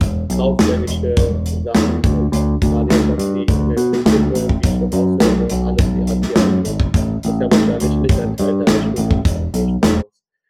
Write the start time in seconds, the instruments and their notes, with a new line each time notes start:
0.01 picked electric bass E1, kick, closed hi-hat
0.30 picked electric bass B1, closed hi-hat
0.59 picked electric bass E1, snare, closed hi-hat
0.87 picked electric bass E1, closed hi-hat
1.17 picked electric bass E1, kick, closed hi-hat
1.46 closed hi-hat
1.75 picked electric bass E2, snare, closed hi-hat
2.04 picked electric bass D2, kick, closed hi-hat
2.32 picked electric bass D2, closed hi-hat
2.62 picked electric bass D2, kick, closed hi-hat
2.89 picked electric bass D2, snare, closed hi-hat
3.18 picked electric bass G2, closed hi-hat
3.48 picked electric bass D2, kick, closed hi-hat
3.77 picked electric bass B2, closed hi-hat
3.92 snare
4.06 picked electric bass D2, snare, closed hi-hat
4.34 picked electric bass A1, closed hi-hat
4.49 kick
4.63 picked electric bass B1, kick, closed hi-hat
4.92 picked electric bass F#2, closed hi-hat
5.20 picked electric bass B1, snare, closed hi-hat
5.50 picked electric bass B1, closed hi-hat
5.78 picked electric bass B1, kick, closed hi-hat
6.07 closed hi-hat
6.22 snare
6.36 picked electric bass F#2, snare, closed hi-hat
6.65 picked electric bass G#1, closed hi-hat
6.80 kick
6.94 picked electric bass A1, kick, closed hi-hat
7.23 picked electric bass A1, closed hi-hat
7.51 picked electric bass A1, snare, closed hi-hat
7.80 picked electric bass D2, closed hi-hat
8.09 picked electric bass A1, kick, closed hi-hat
8.38 picked electric bass G2, closed hi-hat
8.67 picked electric bass A1, snare, closed hi-hat
8.96 picked electric bass A1, closed hi-hat
9.11 kick
9.25 picked electric bass E1, kick, closed hi-hat
9.54 picked electric bass B1, closed hi-hat
9.83 picked electric bass E1, snare, closed hi-hat